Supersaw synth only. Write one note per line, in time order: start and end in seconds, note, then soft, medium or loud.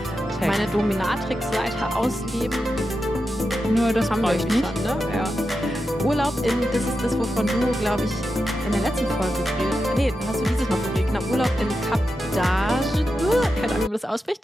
0.05 2.01 C3 medium
0.05 2.01 F3 medium
0.05 2.01 A3 medium
0.05 2.01 D4 medium
0.05 2.01 F4 medium
2.03 3.99 C3 medium
2.03 7.94 E3 medium
2.03 4.00 G3 medium
2.03 3.99 A3 medium
2.03 7.94 E4 medium
4.01 5.98 D3 medium
4.01 5.98 G#3 medium
4.01 7.94 B3 medium
6.00 7.96 C3 medium
6.00 7.96 G3 medium
7.98 9.95 D3 medium
7.98 9.95 F3 medium
7.98 11.91 A3 medium
7.98 9.95 C4 medium
7.98 9.95 F4 medium
9.97 11.93 C3 medium
9.97 13.88 E3 medium
9.97 11.93 G3 medium
9.97 13.88 E4 medium
11.95 13.88 D3 medium
11.95 13.88 G#3 medium
11.95 13.88 B3 medium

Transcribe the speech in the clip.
Check. meine Dominatrix-Seite ausleben. Nur das haben wir ich nicht. schon, ne? Ja. Urlaub in, das ist das, wovon du, glaube ich, in der letzten Folge geredet hast. Nee, hast du dieses Mal von geredet. Genau, Urlaub in Cap d'Agde. Keine Ahnung, wie man das ausspricht.